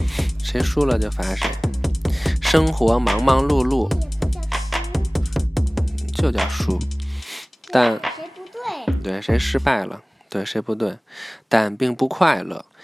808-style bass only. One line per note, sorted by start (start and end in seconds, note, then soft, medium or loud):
0.00 0.18 G#1 loud
0.19 0.58 G#1 loud
0.60 0.90 G#1 loud
0.91 1.61 G#1 loud
1.64 1.83 C2 loud
1.84 2.04 G#1 loud
2.05 2.25 G#1 loud
2.26 2.48 G#1 loud
2.46 2.56 A1 loud
2.57 2.87 G#1 loud
2.88 3.27 G#1 loud
3.29 3.49 G#1 loud
3.50 3.82 G#1 loud
3.81 3.91 G#2 loud
3.91 4.21 G#1 loud
4.22 4.92 G#1 loud
4.95 5.15 G#1 loud
5.15 5.35 G#1 loud
5.36 5.56 G#1 loud
5.57 5.77 C#2 loud
5.77 6.17 C#2 loud
6.19 6.59 C#2 loud
6.60 7.20 C#2 loud
8.88 8.99 C#2 loud
9.29 9.68 C#2 loud